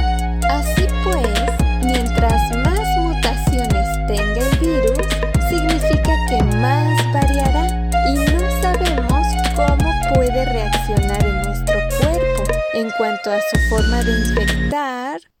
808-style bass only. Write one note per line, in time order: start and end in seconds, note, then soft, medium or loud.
0.00 0.74 A#1 loud
0.77 1.56 A#1 loud
1.59 2.16 A#1 loud
2.18 2.29 A#1 loud
2.30 2.63 G#1 loud
2.65 3.44 G#1 loud
3.47 3.69 G#1 loud
3.70 4.49 G#1 loud
4.52 5.31 G#1 loud
5.34 5.91 G#1 loud
5.93 6.04 G#1 loud
6.05 6.38 A#1 loud
6.40 7.19 A#2 loud
7.22 7.44 A#1 loud
7.45 8.24 A#1 loud
8.27 9.06 A#1 loud
9.09 9.66 A#1 loud
9.68 9.79 A#1 loud
9.80 10.13 F1 loud
10.15 10.94 F1 loud
10.97 11.19 F1 loud
11.20 11.99 F1 loud
12.02 12.59 F1 loud
13.55 13.77 A#1 loud
13.78 14.68 A#1 loud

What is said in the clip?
Así pues, mientras más mutaciones tenga el virus, significa que más variará y no sabemos cómo puede reaccionar en nuestro cuerpo en cuanto a su forma de infectar